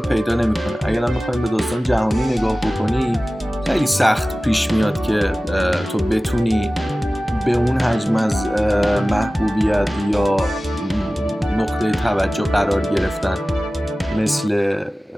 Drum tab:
CC |----------------|x---------------|----------------|----------------|
HH |xxxxxxxxxxxxxxxx|xxxxxxxxxxxxxxxx|xxxxxxxxxxxxxxxx|xxxxxxxxxxxxxxxx|
SD |----o-------o---|----o-------o---|----o-------o---|----o-------o---|
BD |o-----o-o-----o-|o-----o-o-------|o-----o-o-----o-|o-----o-o-------|

CC |----------------|x---------------|----------------|
HH |xxxxxxoxxxxxxxox|x-xxx-xxx-xxx-xx|x-xxx-xxx-xxx-xx|
SD |----o-------o---|----o-------o---|----o-------o---|
BD |o-----o-o-o-----|o---o---o---o---|o---o---o---o---|